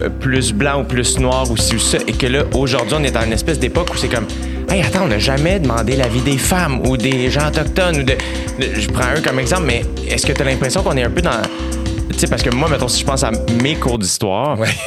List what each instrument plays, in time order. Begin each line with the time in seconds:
Already playing: sub bass C2
0.09 kalimba C4
0.24 kalimba G4
0.36 kalimba A#3, mid tom
0.51 kalimba C4
0.63 kalimba G4
0.78 kalimba A#3
0.90 kalimba C4
1.05 kalimba G4
1.17 sub bass C2, kalimba C4, kick, cabasa
1.32 kalimba G4, open hi-hat
1.44 kalimba C4, cabasa
1.59 sub bass C2, kalimba C5, mid tom, open hi-hat, cabasa
1.71 kalimba E4, finger snap, cabasa
1.86 kalimba C4, open hi-hat, cabasa
1.98 kalimba A#3, cabasa
2.13 sub bass C2, kalimba C4, kick, open hi-hat, cabasa
2.25 kalimba C4, cabasa
2.40 kalimba G4, mid tom
2.52 sub bass C2, kalimba C5, kick, cabasa
2.67 kalimba E4, open hi-hat, cabasa
2.79 kalimba E4, finger snap, cabasa
2.94 sub bass C2, kalimba C4, open hi-hat
3.06 kalimba A#3, cabasa
3.21 kalimba E4, mid tom, open hi-hat, cabasa
3.33 sub bass C2, kalimba C4, kick, cabasa
3.48 kalimba G4, open hi-hat, cabasa
3.60 kalimba C4, cabasa
3.75 sub bass C2, kalimba C5, finger snap, kick, open hi-hat, cabasa
3.87 kalimba E4, finger snap, cabasa
4.02 kalimba C4, mid tom, open hi-hat, cabasa
4.14 kalimba A#3, kick, cabasa
4.29 sub bass C2, kalimba C4, open hi-hat, cabasa
4.41 kalimba C4, cabasa
4.56 kalimba G4
4.68 sub bass C2, kalimba C5, cabasa
4.83 kalimba E4, mid tom, open hi-hat, cabasa
4.95 kalimba E4, finger snap, cabasa
5.10 sub bass C2, kalimba C4, open hi-hat
5.23 kalimba A#3, cabasa
5.37 kalimba E4, open hi-hat, cabasa
5.49 sub bass C2, kalimba C4, kick, cabasa
5.64 kalimba G4, mid tom, open hi-hat
5.77 kalimba C4, cabasa
5.91 sub bass C2, kalimba C5, open hi-hat, cabasa
6.03 kalimba E4, finger snap, cabasa
6.18 kalimba C4, open hi-hat, cabasa
6.30 kalimba A#3, cabasa
6.45 sub bass C2, kalimba C4, kick, mid tom, open hi-hat, cabasa
6.58 kalimba C4, cabasa
6.72 kalimba G4
6.84 sub bass C2, kalimba C5, kick, cabasa
7.00 kalimba E4, open hi-hat, cabasa
7.12 kalimba E4, finger snap, cabasa
7.26 sub bass C2, kalimba C4, mid tom, open hi-hat
7.39 kalimba A#3, cabasa
7.54 kalimba E4, open hi-hat, cabasa
7.66 sub bass C2, kalimba C4, kick, cabasa
7.81 kalimba G4, open hi-hat, cabasa
7.93 kalimba C4, cabasa
8.08 sub bass C2, kalimba C5, finger snap, kick, mid tom, open hi-hat, cabasa
8.20 kalimba E4, finger snap, cabasa
8.35 kalimba C4, open hi-hat, cabasa
8.47 kalimba A#3, kick, cabasa
8.62 sub bass C2, kalimba C4, open hi-hat, cabasa
8.74 kalimba C4, cabasa
8.89 kalimba G4, mid tom
9.01 sub bass C2, kalimba E4, cabasa
9.16 kalimba A#3, open hi-hat, cabasa
9.28 kalimba A#4, finger snap, cabasa
9.43 sub bass C2, kalimba A#3, open hi-hat
9.55 kalimba C#4, cabasa
9.70 kalimba C#4, mid tom, open hi-hat, cabasa
9.82 sub bass C2, kalimba C4, kick, cabasa
9.97 kalimba G4, open hi-hat
10.09 kalimba C4, cabasa
10.24 sub bass C2, kalimba C5, mid tom, open hi-hat, cabasa
10.36 kalimba E4, finger snap, cabasa
10.51 kalimba C4, open hi-hat, cabasa
10.63 kalimba A#3, cabasa
10.78 sub bass C2, kalimba C4, kick, open hi-hat, cabasa
10.90 kalimba C4, cabasa
11.05 kalimba G4, mid tom
11.17 sub bass C2, kalimba C5, kick, cabasa
11.32 kalimba E4, open hi-hat, cabasa
11.44 kalimba E4, finger snap, cabasa
11.59 sub bass C2, kalimba C4, open hi-hat
11.71 kalimba A#3, cabasa
11.86 kalimba E4, mid tom, open hi-hat, cabasa
11.98 sub bass C2, kalimba C4, kick, cabasa
12.13 kalimba G4, open hi-hat, cabasa
12.25 kalimba C4, cabasa
12.40 sub bass C2, kalimba C5, finger snap, kick, open hi-hat, cabasa
12.52 kalimba E4, finger snap, cabasa
12.67 kalimba C4, mid tom, open hi-hat, cabasa
12.79 kalimba A#3, kick, cabasa
12.94 sub bass C2, kalimba C4, open hi-hat, cabasa
13.06 kalimba C4, cabasa
13.21 kalimba G4
13.33 sub bass C2, kalimba C5, cabasa
13.48 kalimba E4, mid tom, open hi-hat, cabasa
13.60 kalimba E4, finger snap, cabasa
13.75 sub bass C2, kalimba C4, open hi-hat
13.87 kalimba A#3, cabasa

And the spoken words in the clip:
plus blanc ou plus noir ou ci ou ça, et que là, aujourd'hui, on est à une espèce d'époque où c'est comme Hey, attends, on n'a jamais demandé l'avis des femmes ou des gens autochtones ou de. je prends un comme exemple, mais est-ce que tu l'impression qu'on est un peu dans. Tu sais, parce que moi, mettons, si je pense à mes cours d'histoire, Ouais.